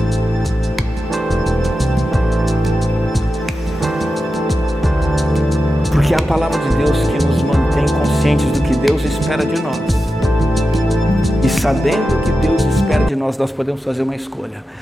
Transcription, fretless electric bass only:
Already playing: A1
0.78 A1
1.30 E1
1.46 E1
1.80 C2
2.13 A1
3.15 A1
4.83 D2
6.18 D2
6.70 A1
6.85 A1
7.19 E2
7.53 D2
8.54 D2
9.89 A1
10.07 A1
10.22 A1
11.57 A1
12.08 E1
12.25 E1
12.58 C2
12.92 A1

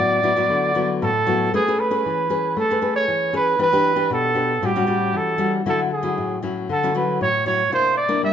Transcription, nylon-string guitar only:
Already playing: F#3 B3 E4
0.00 A2
0.23 F#3 B3 E4
0.36 F#3 B3 E4
0.50 D3
0.75 F#3 B3 E4
1.02 A2
1.27 F#3 B3 E4
1.54 A3 C#4 G#4 B4
1.68 C#4 G#4 B4
1.91 C#4 G#4 B4
2.06 E3
2.30 C#4 G#4 B4
2.56 A3
2.71 C#4 G#4 B4
2.81 C#4 G#4 B4
3.08 E3
3.33 C#4 G#4 B4
3.59 E3 D4 G4 B4
3.72 D4 G4 B4
3.96 D4 G4 B4
4.10 B2
4.35 D4 G4 B4
4.62 A2 G3 C#4 F#4
4.76 G3 C#4 F#4
4.87 G3 C#4 F#4
5.14 E3
5.38 G3 C#4 F#4
5.66 D3 F#3 C#4 E4
6.03 F#3 C#4 E4
6.18 A2
6.43 F#3 C#4 E4
6.69 D3
6.83 F#3 C#4 E4
6.95 F#3 C#4 E4
7.21 A2
7.46 F#3 C#4 E4
7.72 C3 A#3 D4 E4
8.09 A#3 D4 E4
8.23 G3

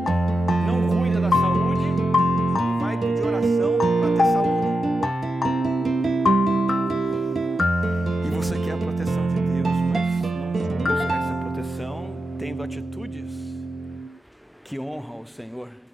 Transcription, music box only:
0.06 A5
0.48 A5
1.32 C6
2.14 C6
2.55 A#5
3.80 A#5
4.19 G5
5.03 A5
5.42 A#5
6.26 C6
6.69 E6
7.60 F6
10.86 F6

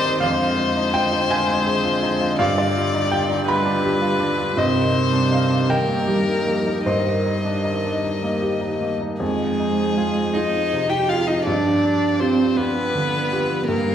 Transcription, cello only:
Already playing: D#3
0.22 D3
4.58 C3
5.70 D#3
6.09 G3
6.47 F3
6.86 D#3
9.20 G#3
10.34 D#4
10.90 G4
11.08 F4
11.28 D#4
11.45 D4
12.20 C4
12.57 B3
13.68 A#3

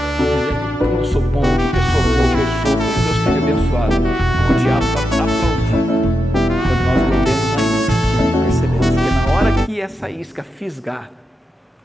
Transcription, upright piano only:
0.19 D4 F#4 A4
0.80 D4 F#4 B4
1.42 B3 E4 G4
2.03 B3 E4 A4
2.19 B3 E4 G4
2.64 A3 C#4 E4
3.26 A3 C#4 F#4
3.41 A3 C#4 E4
3.87 G3 B3 E4
4.49 G3 B3 E4
4.65 G3 B3 E4
5.11 A3 C#4 E4
5.72 A3 C#4 E4
5.88 A3 C#4 E4
6.34 G3 B3 E4
6.95 G3 B3 E4
7.11 G3 B3 E4
7.57 A3 C#4 E4
8.18 A3 C#4 E4
8.33 A3 C#4 F#4
8.80 G3 B3 E4
9.41 G3 B3 E4
9.56 G3 B3 G4

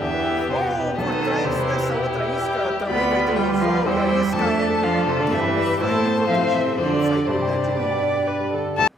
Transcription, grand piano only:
0.02 E2
0.14 B4
0.26 G4
0.38 B4
0.50 G4
0.62 B4
0.74 G4
0.86 B4
0.98 B1
1.11 B4
1.22 A4
1.35 B4
1.47 E2
1.59 B4
1.71 G4
1.83 B4
1.95 E4
2.06 G4
2.19 E4
2.30 B4
2.41 G4
2.54 E4
2.65 G3
2.77 E4
2.89 D2
3.00 D5
3.12 G4
3.24 D5
3.36 F4
3.49 G4
3.62 F4
3.74 D5
3.86 E2
3.97 C5
4.10 G4
4.22 C5
4.34 F2
4.46 A4
4.58 D5
4.70 A4
4.82 D4
4.94 D5
5.07 D4
5.19 A4
5.32 G2
5.44 B4
5.56 D5
5.67 B4
5.80 A2
5.93 A4
6.05 C5
6.17 A4
6.29 E4
6.41 C5
6.53 E4
6.66 A4
6.78 F2
6.91 A4
7.03 C5
7.15 A4
7.28 G2
7.42 G4
7.54 D4
7.66 G4
7.78 D4
7.91 G4
8.03 D4
8.16 G4
8.28 D4
8.40 G3
8.53 D3
8.66 D4
8.79 C2

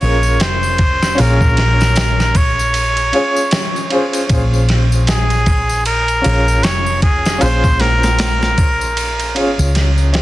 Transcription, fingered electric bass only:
0.02 A#1
0.41 F1
1.19 A#1
4.30 A#1
6.26 A#1
6.65 F1
7.42 A#1
9.36 G#1
9.59 C#2

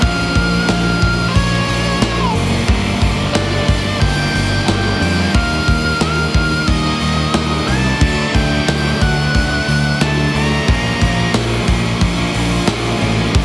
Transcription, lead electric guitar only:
0.01 F5
0.70 F5
1.28 C5
1.36 C#5
3.34 D5
4.00 G5
4.67 G5
5.35 F5
6.02 F5
6.67 D#5
7.68 A5
8.35 G5
9.02 F#5
10.02 A5
10.36 A#5

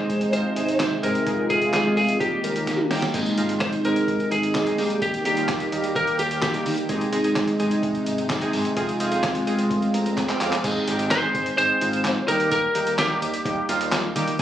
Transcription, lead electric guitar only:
Already playing: C5
0.33 C5
0.80 C5
1.03 A#4
1.50 G#4
1.73 G#4
1.97 G#4
2.20 G4
3.61 C5
3.85 A#4
4.32 G#4
5.02 G4
5.26 G4
5.96 A#4
6.19 G4
6.43 G4
11.11 C5
11.58 C5
12.28 A#4
12.52 A#4
12.99 G4

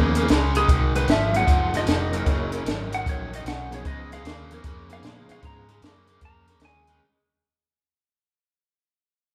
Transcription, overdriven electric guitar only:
Already playing: C#3 A#3
0.16 C#3 A#3
0.30 C#3 G#3
0.56 C#3 G#3
0.69 G#2 D#3
0.95 G#2 D#3
1.09 G#2 F3
1.36 G#2 F3
1.48 G#2 F3
1.74 G#2 F3
1.88 G#2 D#3
2.12 G#2 D#3
2.25 F#2 C#3
2.51 F#2 C#3
2.65 F#2 D#3
2.91 F#2 D#3
3.05 F#2 D#3
3.33 F#2 D#3
3.46 F#2 C#3
3.71 F#2 C#3
3.86 C#3 G#3
4.12 C#3 G#3
4.26 C#3 A#3
4.51 C#3 A#3
4.65 C#3 A#3
4.90 C#3 A#3
5.04 C#3 G#3
5.29 C#3 G#3
5.42 C#3 G#3
5.68 C#3 G#3
5.83 C#3 A#3
6.08 C#3 A#3
6.22 C#3 A#3
6.47 C#3 A#3
6.61 C#3 G#3
6.88 C#3 G#3

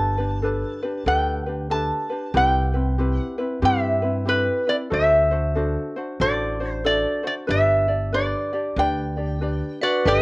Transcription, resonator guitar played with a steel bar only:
Already playing: A5
1.08 G5
1.71 A5
2.37 G5
3.18 F#5
3.65 E5
4.29 B4
4.69 D5
4.94 E5
6.21 D5
6.71 C5
6.86 D5
7.27 D5
7.50 E5
8.14 D5
8.79 G5
9.83 F#4 D5
10.07 G4 E5

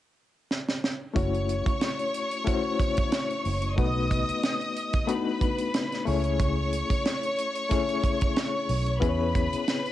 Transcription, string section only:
1.16 C#5 C#6
3.78 D#5 D#6
5.09 B4 B5
6.07 C#5 C#6
9.02 B4 B5

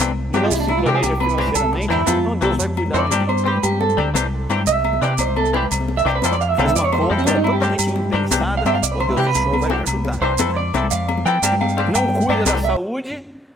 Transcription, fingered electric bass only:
0.00 C2
0.34 G2
0.51 C2
0.86 C3
1.03 C2
1.55 C2
1.90 E2
2.08 F2
2.42 C2
2.60 F2
2.94 F2
3.11 G2
3.63 G2
3.97 D2
4.14 C2
4.49 G2
4.67 C2
5.01 C3
5.18 C2
5.71 C2
6.05 C2
6.23 F2
6.58 C2
6.75 F2
7.10 F2
7.27 G2
7.79 G2
8.13 G2
8.31 C2
8.65 G2
8.82 C2
9.17 C3
9.35 C2
9.87 C2
10.21 C2
10.39 F2
10.74 C2
10.91 F2
11.26 F3
11.42 G2
11.95 G2
12.29 G2
12.46 C2

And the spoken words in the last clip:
não se planeja financeiramente, não, Deus vai cuidar de mim. Faz uma compra totalmente impensada, oh Deus, o Senhor vai me ajudar. Né? Não cuida da saúde